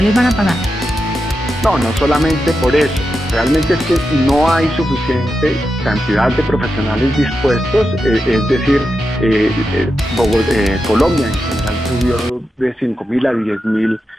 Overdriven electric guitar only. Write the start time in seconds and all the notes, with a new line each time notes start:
0.00 C#5
0.23 E5
0.48 F#5
0.64 G#5
0.80 A5
1.96 C#5
2.13 C#5
2.46 E5
2.97 F#5
3.32 E5
3.63 E5
3.79 D#5
4.47 D#5
4.80 B4
5.27 D#5
5.45 C#5
5.62 B4
5.78 A4
5.96 B4
7.14 F#5
7.48 D#5
7.98 F#5
8.16 E5
8.33 D#5
8.49 C#5
8.68 D#5
10.00 E5
10.08 F#5
10.33 G#5
10.67 G#5
11.00 E5
11.34 E5
11.99 D#5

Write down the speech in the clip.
les van a pagar. No, no solamente por eso, realmente es que no hay suficiente cantidad de profesionales dispuestos, eh, es decir, eh, eh, eh, Colombia en general subió de 5.000 a 10.000